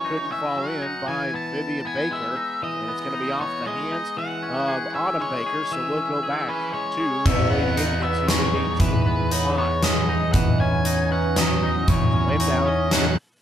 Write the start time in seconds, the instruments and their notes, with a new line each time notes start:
Already playing: clean electric guitar E3 F#3 C#4, lead electric guitar C#5
0.05 clean electric guitar D#4
0.31 clean electric guitar C#4, lead electric guitar E5
0.56 clean electric guitar F#3, lead electric guitar F#5
0.82 clean electric guitar D#4
1.08 clean electric guitar E3, lead electric guitar G#5
1.34 clean electric guitar B3, lead electric guitar A5
1.85 clean electric guitar B3, lead electric guitar G#5
2.11 clean electric guitar G#3, lead electric guitar E5
2.37 clean electric guitar D#4
2.63 clean electric guitar E3, lead electric guitar D#5
2.88 clean electric guitar B3
3.14 clean electric guitar D#4
3.40 clean electric guitar B3, lead electric guitar C#5
3.67 clean electric guitar G#3, lead electric guitar D#5
3.92 clean electric guitar D#4
4.17 clean electric guitar E3, lead electric guitar F#5
4.43 clean electric guitar C#4
4.68 clean electric guitar G#4
4.94 clean electric guitar C#4, lead electric guitar E5
5.20 clean electric guitar G#3, lead electric guitar C#5
5.46 clean electric guitar G#4
5.71 clean electric guitar E3, lead electric guitar E5
5.97 clean electric guitar C#4
6.23 clean electric guitar G#4
6.49 clean electric guitar C#4, lead electric guitar B4
6.74 clean electric guitar G#3, lead electric guitar C#5
7.00 clean electric guitar G#4
7.25 picked electric bass E2, clean electric guitar E3, ambient pad E3 B3 D#4 G#4, lead electric guitar E5, vibraphone E5, kick, crash
7.51 clean electric guitar B3, vibraphone D#5, lead electric guitar F#5
7.77 clean electric guitar D#4, closed hi-hat
8.03 clean electric guitar B3, vibraphone B4, lead electric guitar E5
8.28 clean electric guitar G#3, lead electric guitar C#5, snare, closed hi-hat
8.55 clean electric guitar D#4
8.80 picked electric bass E2, clean electric guitar E3, lead electric guitar B4, kick, closed hi-hat
9.06 clean electric guitar B3
9.31 clean electric guitar D#4, vibraphone C#5, closed hi-hat
9.58 clean electric guitar B3, lead electric guitar C#5
9.82 clean electric guitar G#3, vibraphone D#5, lead electric guitar D#5, snare, closed hi-hat
10.09 clean electric guitar D#4
10.33 picked electric bass E2, clean electric guitar E3, ambient pad C#4, vibraphone D#5, lead electric guitar F#5, kick, closed hi-hat
10.59 clean electric guitar C#4, vibraphone C#5, lead electric guitar G#5
10.85 clean electric guitar D#4, closed hi-hat
11.11 clean electric guitar C#4, vibraphone B4, lead electric guitar F#5
11.36 clean electric guitar F#3, lead electric guitar D#5, snare, closed hi-hat
11.63 clean electric guitar D#4
11.88 picked electric bass E2, clean electric guitar E3, lead electric guitar C#5, kick, closed hi-hat
12.14 clean electric guitar C#4
12.40 clean electric guitar D#4, vibraphone C#5, closed hi-hat
12.66 clean electric guitar C#4, lead electric guitar D#5
12.91 clean electric guitar F#3, lead electric guitar F#5, snare, closed hi-hat